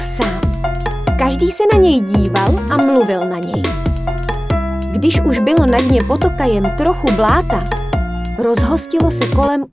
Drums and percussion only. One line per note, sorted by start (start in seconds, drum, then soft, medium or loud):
0.00 closed hi-hat medium
0.21 snare loud
0.21 closed hi-hat medium
0.43 kick medium
0.54 closed hi-hat medium
0.75 closed hi-hat soft
0.80 closed hi-hat medium
0.86 cross-stick loud
0.86 closed hi-hat medium
0.91 closed hi-hat medium
1.07 kick loud
1.07 closed hi-hat medium
1.39 closed hi-hat medium
1.71 kick medium
1.71 cross-stick medium
1.71 closed hi-hat medium
1.93 closed hi-hat medium
2.14 kick loud
2.25 closed hi-hat medium
2.36 snare loud
2.47 kick loud
2.57 closed hi-hat medium
2.68 closed hi-hat soft
2.75 closed hi-hat medium
2.82 closed hi-hat medium
3.11 closed hi-hat medium
3.43 closed hi-hat medium
3.64 snare loud
3.64 closed hi-hat medium
3.86 kick medium
3.96 closed hi-hat medium
4.18 closed hi-hat medium
4.23 closed hi-hat medium
4.29 cross-stick medium
4.29 closed hi-hat medium
4.34 closed hi-hat medium
4.50 kick loud
4.50 closed hi-hat loud
4.82 closed hi-hat medium
5.14 kick loud
5.14 closed hi-hat medium
5.36 closed hi-hat medium
5.57 kick medium
5.68 closed hi-hat medium
5.79 snare loud
5.89 kick loud
6.00 cross-stick loud
6.00 closed hi-hat medium
6.11 closed hi-hat medium
6.21 kick loud
6.21 closed hi-hat loud
6.54 closed hi-hat medium
6.86 closed hi-hat medium
7.07 snare loud
7.07 closed hi-hat medium
7.29 kick medium
7.39 closed hi-hat medium
7.61 closed hi-hat medium
7.66 closed hi-hat medium
7.72 cross-stick loud
7.72 closed hi-hat medium
7.77 closed hi-hat medium
7.93 kick loud
7.93 closed hi-hat loud
8.25 closed hi-hat medium
8.57 kick loud
8.57 cross-stick medium
8.57 closed hi-hat medium
8.79 closed hi-hat medium
9.00 kick medium
9.11 closed hi-hat medium
9.22 snare loud
9.32 kick loud
9.43 closed hi-hat medium